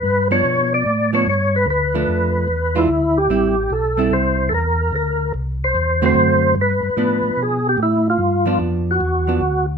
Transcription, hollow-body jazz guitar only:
X:1
M:4/4
L:1/8
Q:"Swing" 1/4=147
K:Gmix
V:1 name="Hollow-body jazz guitar"
z [F,B,D]3 z [F,B,D] z2 | z [F,A,D]3 z [E,^G,DF] z2 | [G,CE] z2 [G,CE]3 z2 | z4 z [D,A,C^F]3 |
z2 [F,B,D]3 z3 | z [F,B,D]3 z [F,B,D] z2 |]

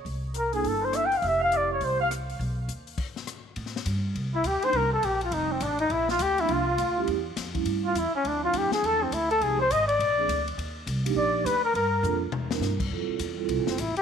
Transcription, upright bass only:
X:1
M:4/4
L:1/8
Q:"Swing" 1/4=205
K:F
V:1 name="Upright bass" clef=bass
C,,4 G,,,4 | F,,,4 C,,4 | =B,,,2 ^D,,2 z4 | A,,2 G,,2 C,,2 D,, z |
C,,2 B,,,2 F,,,2 A,,,2 | B,,,2 D,,2 C,,2 D,,2 | E,,2 F,,2 G,,2 E,, z | D,,2 F,, z E,,2 D,,2 |
C,,2 _A,,,2 B,,,2 D,,2 | _E,,2 C,,2 B,,,2 D,,2 | G,,2 F,,2 E,,2 G,,2 | F,, z E,,2 (3C,, A,,, F,,, A,,, z |]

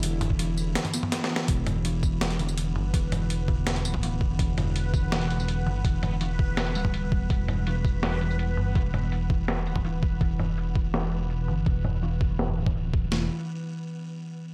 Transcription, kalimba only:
X:1
M:4/4
L:1/8
Q:1/4=165
K:Gmix
V:1 name="Kalimba" clef=bass
D,2 E, z2 B, z E, | z2 E, z2 D,3 | E, z2 D,3 E, z | z D,3 E, z2 D,- |
D,2 E, z2 G, z2 | z2 E, z2 E, z2 | E, z2 E, z2 E, z | z E, z2 E, z2 E, |
z2 E, z2 E, z2 | E, z6 z |]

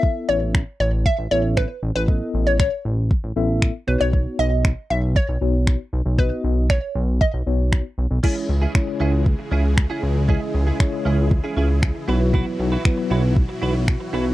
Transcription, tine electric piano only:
X:1
M:4/4
L:1/8
Q:1/4=117
K:C#m
V:1 name="Tine electric piano"
[B,EAe]2 z3 [B,EAe] z2 | [B,EAd]2 z3 [B,EAe] z [B,DFc]- | [B,DFc]2 z3 [B,DFc] z2 | [B,DFd]2 z3 [B,DFc] z2 |
[G,CEc] z [G,CEc]2 z4 | [G,CEd] z [G,CEc]2 z3 [F,B,EB]- | [F,B,EB] z [F,B,EB]2 z4 |]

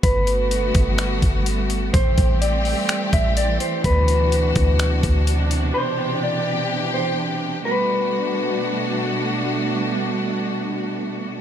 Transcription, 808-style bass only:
X:1
M:4/4
L:1/16
Q:1/4=126
K:G
V:1 name="808-style bass" clef=bass
G,,,6 G,,,4 G,,,6 | A,,,2 A,,,4- A,,, z3 A,,,4 z2 | D,,6 D,,4 D,,6 | z16 |
z16 | z16 |]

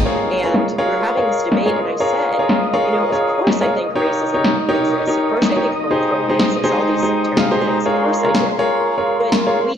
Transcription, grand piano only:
X:1
M:4/4
L:1/16
Q:"Swing 16ths" 1/4=123
K:Bbdor
V:1 name="Grand piano"
[FABd]3 [FABd]2 z [FABd]3 [FABd]4 [FABd] z2 | [FABd]3 [FABd]2 z [FABd]3 [FABd]4 [FABd] z2 | [EGBd]3 [EGBd]2 z [EGBd]3 [EGBd]4 [EGBd] z2 | [EGAc]3 [EGAc]2 z [EGAc]3 [EGAc]3 [EGAf] [EGAc] [EGAc] z |
[FABd]3 [FABd]2 z [FABd]3 [FABd]4 [FABd] z2 |]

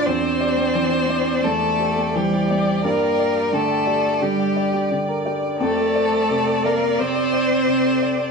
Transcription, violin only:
X:1
M:4/4
L:1/8
Q:1/4=86
K:F
V:1 name="Violin"
c4 A2 G2 | B2 A2 G2 z2 | A3 B c4 |]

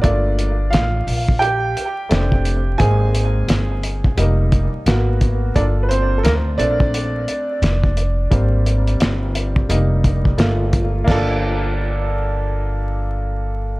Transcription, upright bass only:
X:1
M:4/4
L:1/16
Q:"Swing 16ths" 1/4=87
K:Gm
V:1 name="Upright bass" clef=bass
G,,,4 A,,,2 B,,,4 z2 F,,,4 | _A,,,4 G,,,4 F,,,3 z A,,,4 | G,,,4 D,,2 B,,,4 z2 F,,,4 | _A,,,4 G,,,4 F,,,4 G,,,4 |
G,,,16 |]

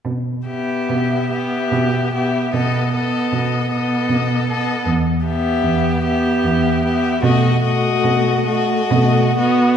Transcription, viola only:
X:1
M:3/4
L:1/8
Q:1/4=75
K:Em
V:1 name="Viola"
z B,2 B,2 B, | B, B,2 B,2 B, | z B,2 B,2 B, | A, A,2 A, A, B, |]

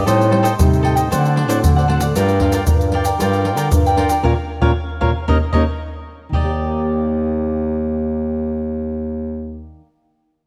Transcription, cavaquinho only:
X:1
M:4/4
L:1/16
Q:1/4=115
K:Eb
V:1 name="Cavaquinho"
[=Aceg]2 [Aceg] [Aceg] z2 [Aceg] [ceg] [Dcd^f]2 [Dcdf] [Dcdf] z [cdf] [Dcdf] [cdf] | [FBdg]2 [FBdg] [FBdg] z2 [FBdg] [Bdg] [FBdg]2 [FBdg] [FBdg] z [Bdg] [FBdg] [Bdg] | [B_df] z2 [Bdf] z2 [Bdf] z [Bde] z [Bde] z4 z | [Gde]16- |
[Gde]16 |]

